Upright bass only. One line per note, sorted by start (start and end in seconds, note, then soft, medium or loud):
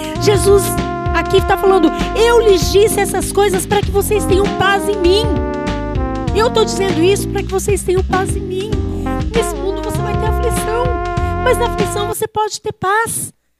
0.00 0.12 G1 medium
0.15 0.73 A#1 medium
0.77 1.38 C2 medium
1.38 1.96 F1 medium
1.99 2.57 G#1 medium
2.62 3.19 G1 medium
3.21 3.79 G#1 medium
3.83 4.41 F1 medium
4.43 5.02 C2 medium
5.05 5.63 D2 medium
5.66 6.24 G#1 medium
6.27 6.86 G1 medium
6.88 7.49 A#1 medium
7.49 8.08 C2 loud
8.10 8.69 F#1 medium
8.73 9.31 F1 loud
9.33 9.91 G#1 medium
9.94 10.56 C2 loud
10.56 11.14 F#1 loud
11.17 11.75 F1 loud
11.78 12.12 G#1 medium